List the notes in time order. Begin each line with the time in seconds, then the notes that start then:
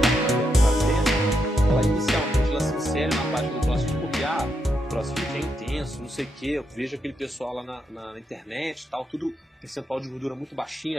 Already playing: D#3 B3 C#4 D#4 F#4 B4 C#5
0.03 B1, snare, closed hi-hat
0.29 B2, closed hi-hat
0.55 G#1 G#3 D#4 G#4 B4, kick, closed hi-hat, crash
0.80 G#1, closed hi-hat
0.93 G#1
1.06 G#1, snare, closed hi-hat
1.19 G#2
1.32 G#1, closed hi-hat
1.57 G#1, kick, closed hi-hat
1.70 mid tom
1.83 G#1, closed hi-hat
2.08 G#1, snare, closed hi-hat
2.34 C#2, kick, closed hi-hat
2.60 D#2 D#3 C#4 D#4 F#4 C#5, closed hi-hat
2.85 D#2, closed hi-hat
2.98 D#2
3.11 D#2, snare, closed hi-hat
3.24 D#3
3.37 D#2, closed hi-hat
3.62 D#2, kick, closed hi-hat
3.75 mid tom
3.88 D#2, closed hi-hat
4.14 D#2, snare, closed hi-hat
4.39 B1, closed hi-hat
4.65 C#2 C#3 G#3 F4 G#4 C#5, kick, closed hi-hat
4.91 C#2, closed hi-hat
5.03 C#2
5.16 C#2, snare, closed hi-hat
5.29 C#3
5.42 C#2, closed hi-hat
5.67 C#2, kick, closed hi-hat
5.80 mid tom
5.93 C#2, closed hi-hat
6.19 C#2, snare, closed hi-hat
6.44 A#1, kick, closed hi-hat
6.70 B1 D#3 B3 C#4 D#4 B4 C#5, closed hi-hat
6.96 B1, closed hi-hat, mid tom
7.09 B1
7.21 B1, snare, closed hi-hat
7.34 B2
7.47 B1, closed hi-hat
7.73 B1, kick, snare, closed hi-hat
7.85 snare
7.98 B1, snare, closed hi-hat
8.24 B1, snare, closed hi-hat
8.37 snare
8.50 A#1, snare, closed hi-hat
8.62 snare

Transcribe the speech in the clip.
bacana ali trazer, ela inicialmente ela se insere na prática do CrossFit porque, ah, CrossFit é intenso, não sei o que, eu vejo aquele pessoal lá na, na internet tal, tudo percentual de gordura muito baixinho,